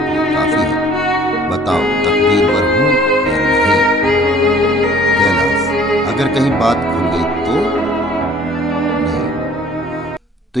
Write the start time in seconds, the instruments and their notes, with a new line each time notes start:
Already playing: grand piano F#1 F#2 D#4 F#4 G#4, cello D#4
0.13 grand piano F#4
0.32 grand piano D#4
0.52 grand piano A#3
0.72 grand piano D#4
0.92 grand piano F#4, cello F#4
1.14 grand piano D#4
1.33 grand piano A#3
1.53 grand piano F#4
1.69 grand piano G#1 G#2, cello G#4
1.92 grand piano G#4
2.10 grand piano D#4
2.30 grand piano F4
2.47 grand piano D#4, cello C5
2.67 grand piano G#4
2.87 grand piano C4
3.06 grand piano G#4
3.25 grand piano D#4, cello A#4
3.45 grand piano C4
3.64 grand piano G#3
3.84 grand piano D#4
4.02 grand piano F1 F2, cello G#4
4.23 grand piano C#4
4.42 grand piano G#3
4.63 grand piano A#3
4.83 grand piano C#4, cello A#4
5.04 grand piano G#3
5.25 grand piano C#4
5.46 grand piano G#3
5.67 grand piano C#4, cello G#4
5.89 grand piano G#3
6.09 grand piano F3, cello D#4
6.31 grand piano C#4
6.50 grand piano E1 E2, cello E4
6.72 grand piano C#4
6.92 grand piano E4
7.14 grand piano G4
7.35 grand piano E4, cello G#4
7.56 grand piano C#4
7.76 grand piano G#3, cello E4
7.99 grand piano C#4
8.21 grand piano E2
8.25 cello D4
8.44 grand piano B3
8.67 grand piano G#3
8.89 grand piano A#3
9.12 grand piano D#1 D#2
9.16 cello D#4
9.38 grand piano C4
9.59 grand piano D#4
9.83 grand piano F4
10.05 grand piano D#4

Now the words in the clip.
के लिए काफ़ी है। बताओ तकदीरवर हूँ या नहीं? कैलाश, अगर कहीं बात खुल गई तो? नहीं तो